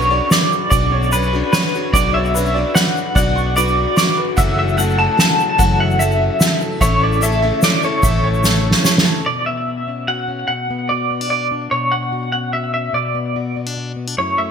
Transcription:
Already playing: fingered electric bass B1, twelve-string acoustic guitar F#3 C#4 D4, upright piano D4 B4 C#5, clean electric guitar C#5
0.01 shaker
0.10 twelve-string acoustic guitar C#4 D4 F#4, upright piano D5
0.31 twelve-string acoustic guitar F#3 D4 F#4, clean electric guitar D5, snare, ride, shaker
0.52 shaker
0.70 fingered electric bass B1, twelve-string acoustic guitar B2 F#3 D4 F#4, clean electric guitar D5, upright piano D5, kick, ride, shaker
0.92 upright piano C#5
1.03 shaker
1.12 twelve-string acoustic guitar F#3 C#4 D4 F#4, upright piano B4, clean electric guitar B4, ride, shaker
1.23 shaker
1.33 twelve-string acoustic guitar C#4 D4 F#4
1.53 twelve-string acoustic guitar F#3 C#4 D4 F#4, clean electric guitar B4, upright piano C#5, snare, ride, shaker
1.73 twelve-string acoustic guitar C#4 D4 F#4, upright piano B4, ride, shaker
1.93 fingered electric bass B1, twelve-string acoustic guitar B2 F#3 D4 F#4, clean electric guitar D5, upright piano D5, kick, ride, shaker
2.14 upright piano C#5, clean electric guitar E5
2.25 shaker
2.34 twelve-string acoustic guitar F#3 C#4 D4 F#4, upright piano B4, ride, shaker
2.46 shaker
2.54 twelve-string acoustic guitar C#4 D4 F#4, upright piano D5
2.75 twelve-string acoustic guitar F#3 D4 F#4, clean electric guitar F#5, snare, ride, shaker
2.97 shaker
3.15 fingered electric bass B1, twelve-string acoustic guitar B2 F#3 D4 F#4, upright piano D5, clean electric guitar F#5, kick, ride, shaker
3.36 upright piano C#6, shaker
3.56 twelve-string acoustic guitar F#3 D4 F#4, upright piano B4, clean electric guitar D5, ride, shaker
3.67 shaker
3.96 twelve-string acoustic guitar F#3 D4 F#4, clean electric guitar D5, upright piano C#6, snare, ride, shaker
4.17 upright piano B4, ride
4.37 fingered electric bass F#1, twelve-string acoustic guitar F#2 E3 F#3 A3 C#4 F#4, tonewheel organ C#3 F#3 A3 E4, clean electric guitar E5, upright piano F#5, kick, ride, shaker
4.57 upright piano E5, clean electric guitar E5
4.69 shaker
4.77 twelve-string acoustic guitar F#3 A3 C#4 F#4, upright piano A4, clean electric guitar F#5, ride, shaker
4.90 shaker
4.97 twelve-string acoustic guitar F#3 A3 C#4 F#4, upright piano F#5, clean electric guitar A5
5.18 twelve-string acoustic guitar F#3 A3 C#4 F#4, clean electric guitar A5, snare, ride, shaker
5.40 shaker
5.49 clean electric guitar A5
5.58 fingered electric bass F#1, twelve-string acoustic guitar F#2 E3 F#3 A3 C#4 F#4, upright piano F#5, kick, ride, shaker
5.79 upright piano E5, clean electric guitar F#5
5.91 shaker
5.99 twelve-string acoustic guitar F#3 A3 C#4 F#4, upright piano A4, clean electric guitar E5, ride, shaker
6.11 shaker
6.40 twelve-string acoustic guitar F#3 A3 C#4 F#4, upright piano E5, snare, ride, shaker
6.61 upright piano A4, ride, shaker
6.80 fingered electric bass A1, twelve-string acoustic guitar A2 E3 A3 C#4 E4 A4, tonewheel organ E3 A3, clean electric guitar C#5, upright piano E5, kick, ride, shaker
7.01 upright piano C#5, clean electric guitar D5
7.12 shaker
7.21 twelve-string acoustic guitar A3 C#4 E4 A4, upright piano A4, clean electric guitar E5, ride, shaker
7.32 shaker
7.42 twelve-string acoustic guitar A3 C#4 E4 A4, upright piano E5
7.62 twelve-string acoustic guitar A3 C#4 E4 A4, clean electric guitar D5, snare, ride, shaker
7.82 twelve-string acoustic guitar A3 C#4 E4 A4, clean electric guitar C#5, shaker
8.03 fingered electric bass A1, twelve-string acoustic guitar A2 E3 A3 C#4 E4 A4, upright piano E5, kick, ride, shaker
8.24 upright piano C#5
8.34 shaker
8.44 twelve-string acoustic guitar A3 C#4 E4 A4, upright piano A4, snare, shaker
8.55 shaker
8.71 snare
8.84 twelve-string acoustic guitar A3 C#4 E4 A4, upright piano C#5, snare, shaker
8.98 snare
9.05 upright piano A4
9.26 steel-string acoustic guitar B2, clean electric guitar D5
9.39 clean electric guitar D5
9.46 steel-string acoustic guitar B3, clean electric guitar E5
9.68 steel-string acoustic guitar F#4
9.87 steel-string acoustic guitar C#4
10.08 steel-string acoustic guitar F#4, clean electric guitar F#5
10.28 steel-string acoustic guitar C#4
10.48 steel-string acoustic guitar B2, clean electric guitar F#5
10.70 steel-string acoustic guitar B3
10.89 steel-string acoustic guitar F#4, clean electric guitar D5
11.11 steel-string acoustic guitar B3
11.21 steel-string acoustic guitar D4
11.30 steel-string acoustic guitar F#4, clean electric guitar D5
11.51 steel-string acoustic guitar D4
11.71 steel-string acoustic guitar B2, clean electric guitar C#5
11.92 steel-string acoustic guitar B3, clean electric guitar F#5
12.12 steel-string acoustic guitar F#4
12.32 steel-string acoustic guitar C#4, clean electric guitar F#5
12.53 steel-string acoustic guitar F#4, clean electric guitar E5
12.74 steel-string acoustic guitar C#4, clean electric guitar E5
12.93 steel-string acoustic guitar B2, clean electric guitar D5
13.15 steel-string acoustic guitar B3
13.36 steel-string acoustic guitar F#4
13.56 steel-string acoustic guitar B3
13.66 steel-string acoustic guitar D4
13.77 steel-string acoustic guitar F#4
13.96 steel-string acoustic guitar B3
14.07 steel-string acoustic guitar D4
14.17 steel-string acoustic guitar F#2 F#3 A3 C#4 E4, clean electric guitar C#5
14.38 steel-string acoustic guitar A3, clean electric guitar E5

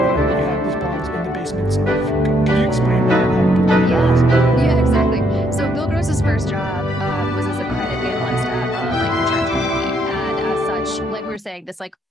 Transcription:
Already playing: bassoon C4, clarinet G4, oboe C5, flute E5
0.06 cello section C2, viola section E4, violin section G4 C5
0.16 double bass section D2, cello section D2, bassoon A3, viola section D4, clarinet G4, violin section G4 A4, oboe A4, flute D5
0.27 cello section D2, viola section D4, violin section F#4 G4
0.37 double bass section D2, cello section D2, viola section D4, violin section G4 A4
0.47 cello section D2, viola section D4, violin section G4 A4
0.60 trombone section D3 G3, french horn section D4 G4
0.69 cello section D2, viola section D4, violin section G4 A4
0.79 double bass section D2, cello section D2, viola section D4, violin section F#4 A4, clarinet F#4, oboe A4, flute D5
0.90 cello section D2, viola section D4, violin section E4 G4
1.01 double bass section D2, cello section D2, viola section D4, violin section A4, flute E5
1.05 violin section F#4
1.11 cello section D2, viola section D4, violin section F#4 A4
1.22 trombone section D3 A3, french horn section D4 F#4, flute F#5
1.33 cello section D2, viola section D4, violin section F#4 A4
1.43 double bass section G1, cello section G2, bassoon D3, trombone section D3 B3, french horn section D4 G4
1.86 bassoon B3, viola section D4, clarinet G4, violin section G4 B4, oboe B4, flute D5
2.07 double bass section D2, cello section D2, bassoon A3
2.47 bassoon G3, viola section D4, violin section G4 B4, clarinet G4, oboe B4, flute D5
2.68 double bass section B1, trombone section B2, cello section B2, bassoon F#3, french horn section D#4 A4
3.09 viola section D#4, violin section A4 B4, clarinet A4, oboe B4, flute D#5
3.29 double bass section F#1, cello section F#2
3.69 viola section D#4, violin section A4 B4, clarinet A4, oboe B4, flute D#5
3.89 double bass section E1, cello section E2, bassoon E3, trombone section B3, french horn section E4 G4
4.29 bassoon C4, viola section E4, violin section G4 B4, clarinet G4, oboe B4, flute E5
4.51 cello section D2, double bass section D2, trombone section D3 C4, bassoon B3, french horn section F#4
4.93 bassoon A3, viola section E4, violin section F#4 C5, clarinet F#4, oboe C5, flute E5
5.15 double bass section G1, timpani G2, cello section G2, bassoon G3, trombone section B3, french horn section G4
5.23 timpani G2
5.30 timpani G2
5.39 timpani G2
5.46 timpani G2
5.55 timpani G2, viola section D4, violin section G4 B4, oboe B4
5.59 timpani G2, clarinet G4, flute D5
5.70 timpani G2
5.78 cello section D2, double bass section D2, timpani G2, french horn section E4
5.87 timpani G2
5.94 timpani G2
6.01 timpani G2, french horn section D4
6.10 timpani G2
6.18 timpani G2, violin section G4, french horn section G4
6.23 timpani G2, viola section D4, clarinet G4, oboe B4, violin section B4, flute D5
6.33 timpani G2
6.44 double bass section G1, cello section G2, bassoon G3, viola section B3 G4, clarinet B3, violin section B4 D5, oboe B4, flute D6
6.55 cello section G2, viola section A3
6.65 double bass section G1, cello section G2, viola section B3
6.75 cello section G2, viola section B3
6.86 violin section B5
6.96 cello section G2, viola section B3
7.06 double bass section G1, cello section G2, viola section B3, french horn section D4, violin section A5
7.17 cello section G2, viola section A3
7.27 double bass section G1, cello section G2, viola section B3
7.37 cello section G2, viola section B3
7.48 violin section G5
7.58 cello section G2, viola section B3
7.67 double bass section B1, cello section B2, bassoon A3, viola section B3 F#4, french horn section D#4, violin section A4 D#5 F#5, flute D#6
7.79 cello section B2, viola section A3
7.88 double bass section B1, cello section B2, viola section B3, french horn section G4
8.00 cello section B2, viola section B3
8.09 french horn section F#4
8.20 cello section B2, viola section B3
8.30 double bass section B1, cello section B2, viola section B3
8.40 cello section B2, viola section A3
8.51 double bass section B1, cello section B2, viola section B3
8.61 cello section B2, viola section B3
8.70 violin section A5
8.81 cello section B2, viola section B3
8.90 double bass section E1, cello section E2, bassoon G3, viola section B3 E4, french horn section E4, clarinet E4, violin section G4 E5 G5, oboe B4, flute E6
9.01 cello section E2, viola section A3
9.11 double bass section E1, cello section E2, viola section B3, violin section C6
9.21 cello section E2, viola section B3
9.31 violin section E6
9.41 cello section E2, viola section B3
9.50 cello section C2, double bass section C2, viola section C4, clarinet G4, oboe C5, violin section G5 D6
9.62 cello section C2, viola section B3
9.72 cello section C2, double bass section C2, viola section C4
9.82 cello section C2, viola section C4
9.93 violin section C6
10.03 cello section C2, viola section C4
10.12 cello section D2, double bass section D2, timpani D3, viola section A3 D4, bassoon A3, french horn section A4, oboe D5, violin section A5, flute D6
10.24 cello section D2, viola section G3
10.34 cello section D2, double bass section D2, viola section A3
10.44 cello section D2, viola section A3
10.66 cello section D2, viola section A3
10.76 cello section D2, double bass section D2, viola section A3, violin section F#4 D5, clarinet F#4
10.87 cello section D2, viola section G3
10.98 cello section D2, double bass section D2, viola section A3
11.08 cello section D2, viola section A3
11.30 cello section D2, viola section A3

